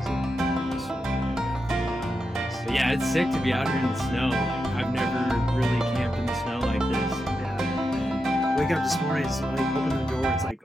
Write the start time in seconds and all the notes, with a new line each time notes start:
Already playing: C5
0.06 C2 C3 G3
0.24 G4
0.38 E2 E3 G3 C4 E4 C5 G5
0.56 C4 E4
0.71 D2 G2 G3
0.90 E4
1.04 C2 C3 G3 C4 E4 C5 G5
1.22 C4
1.36 A#1 A#2 A#4
1.55 D4
1.69 D3 A#3 D4 F4 D5 A#5
1.88 A#3
2.02 F2 A2 D4
2.20 G4
2.35 A#2 A#3 D4 F4 D5 A#5
2.54 G4
2.68 C2 C3 G3
2.86 G4
3.00 E3 G3 C4 E4 C5 G5
3.19 C4
3.33 G1 G2 G4
3.52 E4
3.65 E3 G3 C4 E4 A4 C5 G5
3.83 C4 E4
3.98 C2 C3 G4
4.31 E3 G3 C4 E4 C5 G5
4.50 C4
4.64 G1 G2 G4
4.82 E4
4.96 E3 G3 C4 E4 C5 G5
5.15 C4
5.29 A#1 A#2 A#4
5.48 C5
5.62 D3 A#3 D4 F4 D5 A#5
5.81 D5
5.95 F1 A2 G4
6.13 D4
6.27 A#2 A#3 F4 D5 A#5
6.46 G4
6.60 C2 C3 C5
6.80 A4
6.93 E3 G3 C4 E4 G4 C5 G5
7.11 C4 E4 G4
7.26 G1 G2 G4
7.45 G3
7.58 E3 G3 C4 E4 C5 G5
7.77 E4
7.92 C2 C3 G3 E5
8.11 E4
8.24 E3 G3 C4 E4 G4 C5 G5
8.42 E4 G5
8.58 G2 G3 A5
8.76 C4 G5
8.90 E3 G3 C4 E4 G4 C5 E5 G5
9.09 E4
9.24 C2 C3 G3 D5
9.42 E4 C5
9.57 E3 G3 C4 E4 C5 G5
9.75 C4 D5
9.90 D2 A2 E4 C5
10.08 G4 E5
10.22 E2 G2 C4 E4 C5 G5
10.42 G3